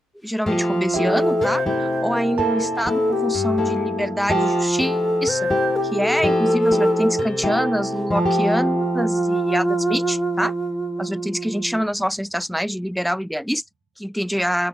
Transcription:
0.46 1.40 F3 medium
0.46 0.77 A3 medium
0.46 0.98 F4 medium
0.46 0.77 G4 medium
0.94 1.42 A3 soft
0.94 1.42 E4 medium
0.94 1.42 G4 medium
0.94 1.46 A4 medium
0.94 1.92 E5 medium
1.41 2.35 C3 medium
1.41 1.67 C5 loud
1.66 2.34 A3 medium
1.66 2.34 E4 medium
1.66 2.34 G4 medium
1.66 2.18 C5 medium
2.16 2.63 A#4 medium
2.38 3.32 C3 medium
2.38 2.82 A#3 medium
2.38 2.82 E4 medium
2.38 2.83 A4 medium
2.38 3.36 A5 soft
2.86 3.34 A#3 medium
2.86 3.34 E4 soft
2.86 3.34 A4 medium
2.86 3.14 A4 loud
3.13 4.07 G4 medium
3.35 4.28 G2 medium
3.58 4.26 A#3 medium
3.58 4.26 E4 medium
3.58 4.27 A4 medium
4.29 5.23 F3 medium
4.29 4.61 A3 medium
4.29 4.82 F4 medium
4.29 4.61 G4 medium
4.29 5.28 A5 soft
4.79 5.26 A3 soft
4.79 5.26 E4 soft
4.79 5.27 G4 medium
4.79 5.30 A4 loud
5.27 6.20 C3 medium
5.27 5.78 C5 loud
5.50 6.18 A3 medium
5.50 6.19 E4 medium
5.50 6.19 G4 medium
5.76 6.02 G4 medium
6.00 7.68 A4 loud
6.23 7.16 F3 medium
6.23 6.54 A3 medium
6.23 6.54 E4 medium
6.23 6.54 G4 medium
6.71 7.19 A3 soft
6.71 7.19 E4 soft
6.71 7.19 G4 medium
7.19 8.12 C3 medium
7.43 8.11 A3 medium
7.43 8.11 E4 medium
7.43 8.11 G4 medium
8.10 11.77 F3 medium
8.16 11.83 A3 medium
8.16 11.79 F4 medium
8.16 11.78 A5 soft
8.26 11.92 G4 medium

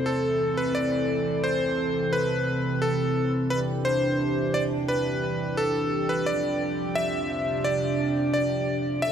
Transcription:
0.00 6.24 C3 medium
0.00 3.48 E3 medium
0.00 3.48 C4 medium
0.00 3.48 A4 medium
0.06 0.60 A4 medium
0.57 0.76 B4 medium
0.75 1.47 D5 loud
1.44 2.16 C5 medium
2.13 2.78 B4 medium
2.82 3.31 A4 medium
3.50 6.25 E3 medium
3.50 6.25 D4 medium
3.50 9.00 G4 medium
3.50 3.58 B4 loud
3.85 4.57 C5 loud
4.54 4.62 D5 loud
4.88 5.60 B4 loud
5.57 6.12 A4 medium
6.09 6.28 B4 medium
6.26 9.01 C3 medium
6.26 9.01 F3 medium
6.26 9.01 D4 medium
6.26 6.98 D5 loud
6.95 7.67 E5 loud
7.64 8.32 D5 loud
8.34 9.05 D5 loud
9.02 9.11 C3 medium
9.02 9.11 E3 medium
9.02 9.11 C4 medium
9.02 9.11 A4 loud
9.02 9.10 E5 loud

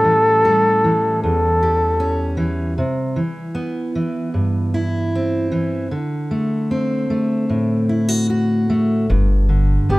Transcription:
0.00 1.22 A2 medium
0.00 0.45 G3 soft
0.00 1.99 C#4 soft
0.00 1.61 G4 soft
0.00 1.21 A4 medium
0.04 0.84 E3 soft
0.45 3.54 G3 medium
0.84 2.36 E3 soft
1.23 2.80 E2 medium
1.23 2.36 A4 medium
1.63 2.75 G4 soft
2.00 2.74 C#4 medium
2.37 2.73 E3 medium
2.78 3.18 C3 medium
3.16 3.94 E3 soft
3.55 5.87 B3 soft
3.95 5.50 E3 medium
4.34 5.87 G2 soft
4.74 5.93 E4 medium
5.15 5.89 C4 soft
5.52 5.87 E3 medium
5.91 9.48 D3 medium
6.31 7.09 A3 soft
6.71 9.05 C4 soft
7.10 8.68 A3 soft
7.49 9.10 A2 medium
7.89 8.08 E4 soft
8.09 8.29 F#4 soft
8.30 9.05 F#4 medium
8.70 9.05 A3 soft
9.09 9.77 G1 medium
9.09 9.99 G2 medium
9.49 9.99 D3 soft
9.89 9.99 G1 medium
9.89 9.99 B3 medium
9.89 9.99 G4 medium

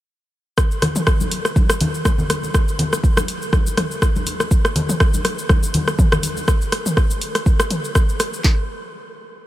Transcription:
0.58 kick loud
0.58 cross-stick loud
0.58 shaker medium
0.71 shaker medium
0.82 cross-stick medium
0.82 open hi-hat medium
0.82 low conga loud
0.82 shaker soft
0.96 mid tom medium
0.96 muted conga medium
0.96 shaker medium
1.07 kick loud
1.07 cross-stick loud
1.07 shaker medium
1.20 high conga medium
1.20 shaker medium
1.31 open hi-hat medium
1.31 muted conga soft
1.31 shaker medium
1.45 cross-stick medium
1.45 shaker medium
1.56 kick loud
1.56 high conga medium
1.56 shaker medium
1.70 cross-stick loud
1.70 muted conga soft
1.70 shaker loud
1.81 open hi-hat medium
1.81 high conga medium
1.81 low conga loud
1.81 shaker medium
1.94 shaker medium
2.05 kick loud
2.05 cross-stick loud
2.05 mid tom loud
2.05 muted conga soft
2.05 shaker medium
2.18 low conga loud
2.18 shaker medium
2.30 cross-stick medium
2.30 open hi-hat medium
2.30 high conga medium
2.30 shaker medium
2.43 muted conga medium
2.43 shaker medium
2.54 kick loud
2.54 cross-stick loud
2.54 shaker loud
2.68 shaker medium
2.79 open hi-hat medium
2.79 low conga loud
2.79 shaker medium
2.93 cross-stick medium
2.93 muted conga medium
2.93 shaker loud
3.04 kick loud
3.04 shaker medium
3.17 cross-stick loud
3.17 high conga loud
3.17 shaker loud
3.28 open hi-hat medium
3.28 shaker medium
3.42 shaker medium
3.53 kick loud
3.53 cross-stick medium
3.53 high conga loud
3.53 shaker medium
3.67 muted conga soft
3.67 shaker medium
3.77 cross-stick medium
3.77 open hi-hat medium
3.77 mid tom medium
3.77 high conga medium
3.77 shaker medium
3.91 shaker medium
4.02 kick loud
4.02 cross-stick loud
4.02 muted conga soft
4.02 shaker loud
4.16 high conga medium
4.16 shaker medium
4.27 open hi-hat medium
4.27 high conga medium
4.27 shaker medium
4.40 cross-stick medium
4.40 muted conga medium
4.40 shaker medium
4.51 kick loud
4.51 shaker loud
4.65 cross-stick medium
4.65 shaker medium
4.76 open hi-hat medium
4.76 low conga loud
4.76 shaker medium
4.89 mid tom medium
4.89 muted conga medium
4.89 shaker loud
5.00 kick loud
5.00 cross-stick loud
5.00 shaker medium
5.14 high conga medium
5.14 shaker loud
5.25 cross-stick medium
5.25 open hi-hat medium
5.25 muted conga soft
5.25 shaker medium
5.38 shaker medium
5.49 kick loud
5.49 cross-stick medium
5.49 high conga loud
5.49 shaker medium
5.63 muted conga medium
5.63 shaker medium
5.74 open hi-hat medium
5.74 high conga medium
5.74 low conga loud
5.74 shaker medium
5.88 cross-stick medium
5.88 shaker medium
5.99 kick loud
5.99 mid tom medium
5.99 muted conga soft
5.99 shaker loud
6.12 cross-stick loud
6.12 low conga medium
6.12 shaker medium
6.23 open hi-hat medium
6.23 high conga medium
6.23 shaker loud
6.37 muted conga soft
6.37 shaker medium
6.48 kick loud
6.48 cross-stick medium
6.48 shaker loud
6.61 shaker medium
6.72 cross-stick medium
6.72 open hi-hat medium
6.72 shaker medium
6.86 mid tom medium
6.86 shaker loud
6.97 kick loud
6.97 cross-stick medium
6.97 shaker medium
7.11 shaker loud
7.21 open hi-hat medium
7.21 shaker medium
7.35 cross-stick medium
7.35 open hi-hat soft
7.35 shaker medium
7.46 kick loud
7.46 shaker medium
7.60 cross-stick loud
7.60 shaker loud
7.71 open hi-hat medium
7.71 mid tom medium
7.71 shaker medium
7.84 shaker medium
7.95 kick loud
7.95 cross-stick medium
7.95 shaker loud
8.09 shaker medium
8.20 cross-stick medium
8.20 open hi-hat medium
8.20 shaker medium
8.34 shaker medium
8.44 kick loud
8.44 snare loud
8.44 clap medium

